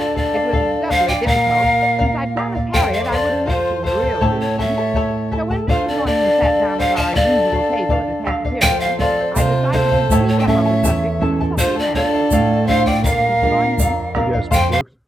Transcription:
Already playing: D3 A4 D5 F5
0.00 D5
0.15 A4 D5 F5, bombo low
0.34 D5 F5
0.53 A4 D5 F5, bombo low
0.88 A4 C5 D5 F5, bombo low
1.08 D5 F5 G5, bombo low
1.24 A#2 A#4 D5 F5, bombo low
1.62 A#4 D5 F5, bombo low
1.81 D5 F5
1.98 A#4 D5 F5, bombo low
2.37 A#4 D5 F5, bombo rim
2.55 D5 F5, bombo low
2.73 F2 A4 C5 F5 G5, bombo low
2.92 C5 F5
3.01 D5 F5
3.09 A4 C5 D5 F5, bombo low
3.28 C5 F5
3.46 F4 A4 C5 F5, bombo low
3.83 A4 C5 F5, bombo low
4.02 C5 F5, bombo low
4.20 A2 E4 A4 C#5 E5 A5, bombo low
4.40 A4 C#5
4.58 E4 A4 C#5 E5 A5, bombo low
4.78 E4 A4 A5
4.94 E4 A4 C#5 E5 A5, bombo low
5.31 E4 A4 E5 A5, bombo low
5.50 E4 A4 A5, bombo low
5.68 D3 F4 A4 C5 D5 F5, bombo low
5.88 A4 D5
6.05 A4 D5 F5, bombo low
6.24 D5 F5
6.42 A4 D5 F5, bombo low
6.79 A4 C5 D5 F5, bombo low
6.96 D5 F5 A5, bombo low
7.15 D3 A4 D5 F5, bombo low
7.52 A4 D5 F5, bombo low
7.71 D5 F5
7.89 A4 D5 F5, bombo low
8.25 A4 D5 F5, bombo rim, bombo low
8.45 D5 F5, bombo low
8.62 F3 A4 C5 F5 G5, bombo low, shaker
8.80 C5 F5
8.98 C4 F4 A4 C5 D5 F5, bombo low
9.19 C5 F5
9.36 C3 F4 A4 C5 F5, bombo low, shaker
9.73 C4 F4 A4 C5 F5, bombo low
9.92 C5 F5, bombo low
10.09 A2 E4 A4 C#5 E5 A5, bombo low, shaker
10.28 A4 C#5
10.39 E5 G5
10.46 C#4 E4 A4 C#5 E5 A5, bombo low
10.66 E4 A4 A5
10.83 E2 E4 A4 C#5 E5 A5, bombo low, shaker
11.20 C#4 E4 A4 E5 A5, bombo low
11.39 E4 A4 A5, bombo low
11.57 D3 F4 A4 C5 D5 F5, bombo low, shaker
11.76 A4 D5
11.94 D4 F4 A4 D5 F5, bombo low
12.14 D5 F5
12.31 A2 A4 D5 F5, bombo low, shaker
12.67 D4 F4 A4 C5 D5 F5, bombo low
12.86 D5 F5 G5, bombo low
13.04 A#2 A#4 D5 F5, bombo low, shaker
13.42 D4 F4 A#4 D5 F5, bombo low
13.60 D5 F5
13.78 F2 A#4 D5 F5, bombo low, shaker
14.15 D4 F4 A#4 D5 F5, bombo rim, bombo low
14.33 D5 F5, bombo low
14.51 F2 A4 C5 F5 G5, bombo low, shaker
14.55 C5
14.72 C5 F5

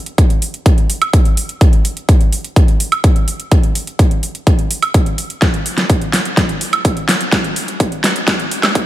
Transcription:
0.06 closed hi-hat
0.18 kick, closed hi-hat
0.30 closed hi-hat
0.42 open hi-hat
0.54 closed hi-hat
0.66 kick, closed hi-hat
0.78 closed hi-hat
0.90 open hi-hat
1.02 closed hi-hat, high woodblock
1.13 kick, closed hi-hat
1.25 closed hi-hat
1.37 open hi-hat
1.49 closed hi-hat
1.61 kick, closed hi-hat
1.73 closed hi-hat
1.85 open hi-hat
1.97 closed hi-hat
2.09 kick, closed hi-hat
2.21 closed hi-hat
2.33 open hi-hat
2.44 closed hi-hat
2.56 kick, closed hi-hat
2.68 closed hi-hat
2.80 open hi-hat
2.92 closed hi-hat, high woodblock
3.04 kick, closed hi-hat
3.16 closed hi-hat
3.28 open hi-hat
3.40 closed hi-hat
3.52 kick, closed hi-hat
3.63 closed hi-hat
3.75 open hi-hat
3.87 closed hi-hat
3.99 kick, closed hi-hat
4.11 closed hi-hat
4.23 open hi-hat
4.35 closed hi-hat
4.47 kick, closed hi-hat
4.59 closed hi-hat
4.71 open hi-hat
4.82 closed hi-hat, high woodblock
4.94 kick, closed hi-hat
5.06 closed hi-hat
5.18 open hi-hat
5.30 closed hi-hat
5.42 kick, snare, closed hi-hat
5.54 closed hi-hat
5.66 open hi-hat
5.78 snare, closed hi-hat
5.90 kick, closed hi-hat
6.02 closed hi-hat
6.13 snare, open hi-hat
6.25 closed hi-hat
6.37 kick, snare, closed hi-hat
6.49 closed hi-hat
6.61 open hi-hat
6.73 closed hi-hat, high woodblock
6.85 kick, closed hi-hat
6.97 closed hi-hat
7.09 snare, open hi-hat
7.21 closed hi-hat
7.32 kick, snare, closed hi-hat
7.44 closed hi-hat
7.56 open hi-hat
7.68 closed hi-hat
7.80 kick, closed hi-hat
7.92 closed hi-hat
8.04 snare, open hi-hat
8.16 closed hi-hat
8.28 kick, snare, closed hi-hat
8.40 closed hi-hat
8.51 open hi-hat
8.63 snare, closed hi-hat, high woodblock
8.75 kick, closed hi-hat

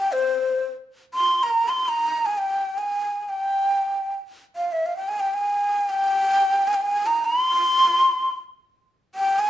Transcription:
0.00 G5
0.12 C5
1.14 C6
1.43 A#5
1.69 C6
1.88 A#5
2.26 G#5
2.38 G5
2.78 G#5
3.29 G5
4.56 F5
4.72 E5
4.86 F5
4.97 G5
5.08 G#5
5.20 G5
5.34 G#5
5.89 G5
6.67 G#5
6.74 G5
6.81 G#5
7.06 A#5
7.25 C6
9.15 G5
9.39 G#5

